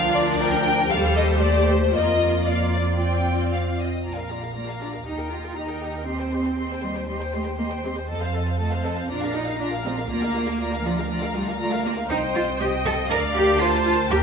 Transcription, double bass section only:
0.00 0.87 D2 medium
0.91 1.95 D#2 medium
1.95 3.85 F2 medium
4.05 5.02 A#1 soft
5.06 8.10 D#2 medium
8.10 9.10 F2 medium
9.10 10.08 A#1 medium
10.11 12.07 D2 medium
12.10 13.07 C2 medium
13.11 14.11 D2 medium
14.11 14.22 D#2 medium

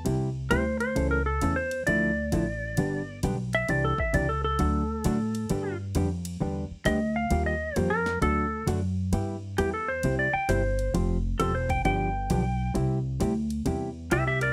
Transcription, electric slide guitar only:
0.51 0.79 C5 loud
0.80 1.10 C5 medium
1.11 1.26 A#4 medium
1.26 1.56 A4 medium
1.56 1.86 C5 medium
1.87 3.19 D5 medium
3.55 3.69 E5 loud
3.70 3.84 D5 medium
3.85 3.99 A4 medium
4.00 4.14 E5 medium
4.14 4.29 D5 medium
4.29 4.43 A4 medium
4.44 5.76 A4 loud
6.86 7.15 D#5 medium
7.16 7.46 F5 medium
7.46 7.76 D#5 medium
7.76 7.91 C5 medium
7.90 8.20 A#4 medium
8.22 8.66 A4 loud
9.58 9.73 G4 medium
9.74 9.88 A4 medium
9.88 10.18 C5 medium
10.19 10.33 D5 medium
10.34 10.48 G5 medium
10.49 10.93 C5 loud
11.40 11.54 A4 medium
11.55 11.69 C5 medium
11.70 11.84 G5 medium
11.85 12.73 G5 medium
14.12 14.26 G4 medium
14.12 14.26 E5 loud
14.27 14.41 G4 medium
14.27 14.42 E5 medium
14.41 14.52 A#4 medium
14.41 14.52 D5 medium

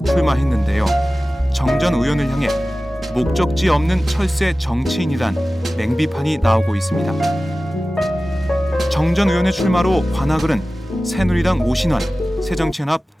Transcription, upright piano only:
0.00 3.21 D#3 soft
0.00 3.24 G#3 soft
0.08 3.27 C#4 soft
0.08 1.67 F4 soft
0.08 0.90 C#5 medium
0.88 1.64 F5 medium
1.66 3.26 A#3 soft
1.66 3.27 D#4 soft
1.66 3.28 F4 soft
1.66 2.50 D#5 medium
2.47 3.29 C#5 medium
3.22 6.41 D#3 soft
3.22 4.83 G#3 soft
3.22 4.55 B4 medium
3.29 6.44 C#4 soft
3.33 6.46 F4 soft
4.85 6.43 G#3 soft
4.85 6.43 B3 soft
4.85 6.44 D#4 soft
5.36 5.78 C#5 soft
5.63 6.13 B4 soft
5.90 6.31 A#4 soft
6.15 6.57 G#4 soft
6.45 7.25 C#5 medium
6.91 9.57 D#3 soft
6.91 9.58 G#3 soft
6.91 9.58 C#4 soft
6.97 9.59 F4 soft
7.20 8.02 F5 medium
7.74 9.57 F#3 soft
7.97 8.49 D#5 medium
8.49 8.75 C#5 medium
8.72 9.31 C5 medium
9.26 11.99 B4 medium
9.58 12.73 F#3 soft
9.58 10.88 A3 soft
9.58 12.73 C4 soft
9.58 12.73 D#4 soft
10.90 12.73 A3 soft
10.90 12.73 B3 soft
11.60 11.84 D#5 soft
11.80 12.07 C5 soft
12.00 12.37 B4 soft
12.20 12.54 A4 soft
12.38 12.63 F#4 soft
12.58 12.73 F4 soft

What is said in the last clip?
출마했는데요. 정전 의원을 향해 목적지 없는 철새 정치인이란 맹비판이 나오고 있습니다. 정전 의원의 출마로 관악을은 새누리당 오신환, 새정치연합